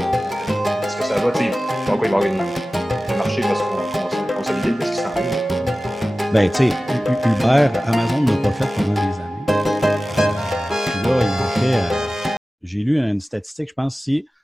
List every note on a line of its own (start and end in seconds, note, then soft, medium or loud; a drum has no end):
0.00 0.44 F2 medium
0.00 0.24 G#3 medium
0.00 0.13 G4 medium
0.00 0.24 G#4 medium
0.00 0.24 A#4 medium
0.13 0.31 G#4 medium
0.13 cowbell loud
0.13 high conga soft
0.13 low conga medium
0.13 low agogo loud
0.13 long guiro medium
0.30 0.59 G#3 medium
0.30 0.59 G#4 medium
0.30 0.59 A#4 medium
0.30 0.48 A#4 medium
0.30 high conga soft
0.30 low agogo medium
0.47 1.29 G#2 loud
0.47 0.65 C5 medium
0.47 cowbell medium
0.47 high conga medium
0.47 low timbale medium
0.47 short guiro medium
0.65 0.79 G#3 medium
0.65 0.79 G#4 medium
0.65 0.83 D#5 loud
0.65 0.80 G#5 medium
0.65 cowbell medium
0.65 high conga soft
0.65 low agogo loud
0.65 short guiro medium
0.82 0.97 G#3 medium
0.82 0.97 G#4 medium
0.82 1.00 F5 loud
0.82 0.97 G#5 medium
0.82 cowbell loud
0.82 high conga soft
0.82 low agogo medium
0.82 long guiro medium
1.00 1.28 C4 medium
1.00 1.28 C5 medium
1.00 1.29 D#5 medium
1.00 1.17 E5 loud
1.00 high conga soft
1.17 1.35 D#5 medium
1.17 cowbell medium
1.17 high conga loud
1.17 low timbale medium
1.17 low agogo loud
1.17 short guiro medium
1.34 1.67 D#3 loud
1.34 1.49 G#3 medium
1.34 1.49 G#4 medium
1.34 1.52 C#5 medium
1.34 1.49 G#5 medium
1.34 high conga soft
1.34 low agogo medium
1.34 short guiro medium
1.52 1.66 C4 medium
1.52 1.66 C5 medium
1.52 1.69 C5 medium
1.52 1.66 D#5 medium
1.52 cowbell loud
1.52 high conga soft
1.52 long guiro medium
1.69 1.85 C3 medium
1.69 1.98 C4 medium
1.69 1.80 G#4 medium
1.69 1.98 C5 medium
1.69 1.98 D#5 medium
1.69 cowbell medium
1.69 high conga soft
1.69 low agogo loud
1.86 2.67 A#2 loud
1.86 cowbell medium
1.86 high conga medium
1.86 low timbale medium
1.86 low agogo medium
1.86 short guiro medium
2.04 2.32 F3 medium
2.04 2.32 F4 medium
2.04 2.33 F5 medium
2.04 cowbell medium
2.04 high conga soft
2.04 short guiro medium
2.21 2.70 C#5 medium
2.21 cowbell loud
2.21 high conga soft
2.21 low agogo loud
2.21 long guiro medium
2.39 2.67 F3 loud
2.39 2.67 F4 medium
2.39 2.67 F5 loud
2.39 high conga soft
2.55 cowbell medium
2.55 high conga loud
2.55 low timbale medium
2.55 low agogo medium
2.55 short guiro medium
2.73 3.22 F2 medium
2.73 3.02 G#3 medium
2.73 3.02 G#4 medium
2.73 3.02 A#4 medium
2.73 3.06 D#5 loud
2.73 high conga medium
2.73 short guiro medium
2.90 cowbell loud
2.90 high conga soft
2.90 low conga medium
2.90 low agogo loud
2.90 long guiro medium
3.07 3.37 G#3 medium
3.07 3.37 G#4 medium
3.07 3.37 A#4 medium
3.07 3.41 C#5 loud
3.07 high conga soft
3.07 low conga medium
3.07 low agogo medium
3.25 4.06 G#2 loud
3.25 cowbell medium
3.25 high conga medium
3.25 low timbale medium
3.25 short guiro medium
3.42 3.57 G#3 medium
3.42 3.57 G#4 loud
3.42 3.91 C5 loud
3.42 3.57 G#5 medium
3.42 cowbell medium
3.42 high conga soft
3.42 low agogo loud
3.42 short guiro medium
3.59 3.74 G#3 medium
3.59 3.74 G#4 medium
3.59 3.74 G#5 medium
3.59 cowbell loud
3.59 high conga soft
3.59 low agogo medium
3.59 long guiro medium
3.77 4.06 C4 medium
3.77 4.06 C5 medium
3.77 4.06 D#5 medium
3.77 high conga soft
3.94 4.43 D#5 medium
3.94 cowbell medium
3.94 high conga loud
3.94 low timbale medium
3.94 low agogo loud
3.94 short guiro medium
4.11 4.44 D#3 loud
4.11 4.26 G#3 loud
4.11 4.26 G#4 medium
4.11 4.26 G#5 medium
4.11 high conga soft
4.11 low agogo medium
4.11 short guiro medium
4.29 4.43 C4 medium
4.29 4.43 C5 medium
4.29 4.44 D#5 medium
4.29 cowbell loud
4.29 high conga soft
4.29 long guiro medium
4.46 4.62 C3 medium
4.46 4.75 C4 medium
4.46 4.75 C5 medium
4.46 4.75 D#5 medium
4.46 4.79 F5 loud
4.46 cowbell medium
4.46 high conga soft
4.46 low agogo loud
4.63 5.44 A#2 loud
4.63 cowbell medium
4.63 high conga medium
4.63 low timbale medium
4.63 low agogo medium
4.63 short guiro medium
4.81 5.09 F3 medium
4.81 5.10 F4 medium
4.81 5.14 D#5 medium
4.81 5.10 F5 medium
4.81 cowbell medium
4.81 high conga soft
4.81 short guiro medium
4.98 cowbell loud
4.98 high conga soft
4.98 low agogo loud
4.98 long guiro medium
5.15 5.44 F3 loud
5.15 5.44 F4 loud
5.15 5.64 C#5 medium
5.15 5.44 F5 loud
5.15 high conga soft
5.32 cowbell medium
5.32 high conga loud
5.32 low timbale medium
5.32 low agogo medium
5.32 short guiro medium
5.50 5.98 F2 loud
5.50 5.78 G#3 medium
5.50 5.79 G#4 medium
5.50 5.79 A#4 medium
5.50 high conga medium
5.50 short guiro medium
5.67 6.16 F5 medium
5.67 cowbell loud
5.67 high conga soft
5.67 low conga medium
5.67 low agogo loud
5.67 long guiro medium
5.84 6.13 G#3 medium
5.84 6.13 G#4 medium
5.84 6.13 A#4 medium
5.84 high conga soft
5.84 low conga medium
5.84 low agogo medium
6.01 6.82 G#2 loud
6.01 cowbell medium
6.01 high conga medium
6.01 low timbale medium
6.01 short guiro medium
6.19 6.33 G#3 medium
6.19 6.33 G#4 medium
6.19 6.34 G#5 medium
6.19 6.52 G#5 loud
6.19 cowbell medium
6.19 high conga soft
6.19 low agogo loud
6.19 short guiro medium
6.36 6.51 G#3 medium
6.36 6.51 G#4 medium
6.36 6.51 G#5 medium
6.36 cowbell loud
6.36 high conga soft
6.36 low agogo medium
6.36 long guiro medium
6.54 6.82 C4 medium
6.54 6.83 C5 medium
6.54 6.83 D#5 medium
6.54 6.86 F#5 loud
6.54 high conga soft
6.71 cowbell medium
6.71 high conga loud
6.71 low timbale medium
6.71 low agogo loud
6.71 short guiro medium
6.88 7.37 D#3 loud
6.88 7.03 G#3 medium
6.88 7.03 G#4 medium
6.88 7.37 D#5 medium
6.88 7.03 G#5 medium
6.88 high conga soft
6.88 low agogo medium
6.88 short guiro medium
7.06 7.20 C4 medium
7.06 7.20 C5 medium
7.06 7.20 D#5 medium
7.06 cowbell loud
7.06 high conga soft
7.06 long guiro medium
7.23 7.51 C4 medium
7.23 7.52 C5 medium
7.23 7.52 D#5 medium
7.23 cowbell medium
7.23 high conga soft
7.23 low agogo loud
7.40 8.21 A#2 loud
7.40 7.89 G#5 medium
7.40 cowbell medium
7.40 high conga medium
7.40 low timbale medium
7.40 low agogo medium
7.40 short guiro medium
7.57 7.86 F3 medium
7.57 7.86 F4 medium
7.57 7.86 F5 medium
7.57 cowbell medium
7.57 high conga soft
7.57 short guiro medium
7.74 cowbell loud
7.74 high conga soft
7.74 low agogo loud
7.74 long guiro medium
7.92 8.21 F3 loud
7.92 8.21 F4 loud
7.92 8.21 F5 loud
7.92 8.25 A#5 loud
7.92 high conga soft
8.09 cowbell medium
8.09 high conga loud
8.09 low timbale medium
8.09 low agogo medium
8.09 short guiro medium
8.27 8.75 C#3 loud
8.27 8.55 G#3 medium
8.27 8.55 G#4 medium
8.27 8.56 A#4 medium
8.27 8.59 G#5 loud
8.27 high conga loud
8.27 short guiro medium
8.44 cowbell loud
8.44 high conga soft
8.44 low conga medium
8.44 low agogo loud
8.44 long guiro medium
8.61 8.90 G#3 medium
8.61 8.90 G#4 medium
8.61 8.90 A#4 medium
8.61 9.10 F5 medium
8.61 high conga soft
8.61 low conga medium
8.61 low agogo medium
8.78 9.11 G#2 loud
8.78 cowbell medium
8.78 high conga medium
8.78 low timbale medium
8.78 short guiro medium
8.96 9.10 G#3 medium
8.96 9.11 G#4 medium
8.96 9.11 G#5 medium
8.96 cowbell medium
8.96 high conga soft
8.96 low agogo loud
8.96 short guiro medium
9.48 9.61 G#2 loud
9.48 9.59 D#4 loud
9.48 9.59 G#4 medium
9.48 9.59 C5 medium
9.48 9.60 C5 loud
9.48 9.59 D#5 medium
9.48 9.59 G#5 loud
9.48 cowbell loud
9.48 high conga loud
9.48 high timbale loud
9.48 long guiro loud
9.65 9.78 G#2 medium
9.65 9.76 D#4 loud
9.65 9.77 G#4 loud
9.65 9.76 C5 medium
9.65 9.77 C5 medium
9.65 9.77 D#5 medium
9.65 9.77 G#5 medium
9.65 cowbell loud
9.65 high conga loud
9.65 high timbale medium
9.65 long guiro loud
9.82 9.95 G#2 loud
9.82 9.94 D#4 loud
9.82 9.94 G#4 loud
9.82 9.94 C5 loud
9.82 9.94 D#5 loud
9.82 9.94 G#5 medium
9.82 cowbell loud
9.82 high conga loud
9.82 high timbale loud
9.82 long guiro loud
10.17 10.30 G#2 loud
10.17 10.28 D#4 loud
10.17 10.28 G#4 loud
10.17 10.28 C5 medium
10.17 10.29 C5 loud
10.17 10.29 D#5 loud
10.17 10.26 G#5 loud
10.17 10.29 G#5 medium
10.17 cowbell loud
10.17 high conga loud
10.17 high timbale loud
10.17 long guiro loud
10.36 10.70 C#5 medium
10.36 10.69 F5 medium
10.36 10.67 A#5 loud
10.51 cowbell loud
10.51 high conga soft
10.51 low agogo loud
10.51 long guiro medium
10.69 10.98 G#3 medium
10.69 10.98 G#4 medium
10.69 10.98 A#4 medium
10.69 11.04 C#5 medium
10.69 11.03 F5 medium
10.69 11.02 G#5 loud
10.69 high conga soft
10.87 cowbell medium
10.87 high conga loud
10.87 low timbale medium
10.87 low agogo medium
10.87 short guiro medium
11.04 11.52 F2 loud
11.04 11.33 G#3 medium
11.04 11.33 G#4 medium
11.04 11.87 G#4 medium
11.04 11.33 A#4 medium
11.04 11.87 C#5 medium
11.04 11.87 F5 loud
11.04 high conga loud
11.04 short guiro medium
11.21 cowbell loud
11.21 high conga soft
11.21 low conga medium
11.21 low agogo loud
11.21 long guiro medium
11.38 11.67 G#3 medium
11.38 11.67 G#4 medium
11.38 11.68 A#4 medium
11.38 high conga soft
11.38 low conga medium
11.38 low agogo medium
11.55 12.36 G#2 loud
11.55 cowbell medium
11.55 high conga medium
11.55 low timbale medium
11.55 short guiro medium
11.73 11.88 G#3 medium
11.73 11.88 G#4 medium
11.73 11.88 G#5 medium
11.73 cowbell medium
11.73 high conga soft
11.73 low agogo loud
11.73 short guiro medium
11.90 12.19 G#3 medium
11.90 12.19 G#4 medium
11.90 12.08 G#4 medium
11.90 12.08 C5 medium
11.90 12.07 D#5 loud
11.90 12.19 G#5 medium
11.90 cowbell loud
11.90 high conga soft
11.90 low agogo medium
11.90 long guiro medium
12.08 12.37 G#4 medium
12.08 12.37 C5 medium
12.08 12.37 D#5 loud
12.08 high conga soft
12.25 12.37 G#3 medium
12.25 12.37 G#4 medium
12.25 12.37 G#5 medium
12.25 cowbell medium
12.25 high conga loud
12.25 low timbale medium
12.25 low agogo loud
12.25 short guiro medium